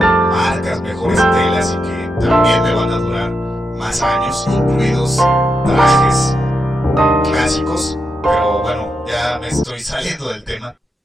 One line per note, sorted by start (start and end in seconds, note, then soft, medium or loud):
0.00 1.03 F2 medium
0.00 1.06 G3 soft
0.00 1.09 A3 soft
0.00 1.12 C4 soft
0.00 1.15 A4 soft
0.00 1.16 A5 medium
0.00 1.16 D6 medium
0.00 1.16 F6 medium
0.00 1.19 A6 medium
1.04 2.21 F2 medium
1.04 2.23 G3 soft
1.11 2.25 A3 medium
1.11 2.26 C4 medium
1.17 2.28 A4 medium
1.17 2.28 G5 medium
1.17 2.28 C6 medium
1.17 2.28 E6 medium
1.17 2.31 G6 loud
2.17 4.50 A#1 medium
2.17 4.52 F3 medium
2.23 4.53 A#3 soft
2.23 4.54 D4 soft
2.29 4.56 A4 medium
2.29 3.99 E5 medium
2.29 3.99 A5 medium
2.29 3.99 C6 medium
2.29 4.03 E6 loud
4.01 4.57 D5 medium
4.01 4.57 G5 medium
4.01 4.57 A#5 medium
4.01 4.61 D6 medium
4.47 5.63 C2 medium
4.47 5.66 E3 soft
4.52 5.69 G3 medium
4.52 5.72 D4 soft
4.59 5.75 A#4 soft
5.18 5.76 C5 medium
5.18 5.76 F5 medium
5.18 5.76 A5 medium
5.18 5.79 C6 loud
5.65 6.89 C2 medium
5.65 6.90 E3 medium
5.70 6.88 G3 medium
5.70 6.92 D4 medium
5.77 6.94 A#4 medium
5.77 6.96 D5 medium
5.77 6.96 G5 medium
5.77 6.96 A#5 medium
5.77 6.99 D6 loud
6.84 9.56 D#2 medium
6.84 9.58 D#3 soft
6.90 9.59 G3 soft
6.90 9.59 D4 medium
6.96 9.62 A#4 medium
6.96 8.23 D#5 medium
6.96 8.23 A5 medium
6.96 8.22 C6 medium
6.96 8.26 D#6 loud
8.24 9.63 C5 medium
8.24 9.63 F5 medium
8.24 9.63 A5 medium
8.24 9.64 C6 medium
9.51 9.64 D2 medium
9.51 9.64 F3 soft
9.57 9.64 A3 soft
9.57 9.64 D4 soft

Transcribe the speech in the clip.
marcas, mejores telas y que también me van a durar más años, incluidos trajes clásicos, pero bueno, ya me estoy saliendo del tema.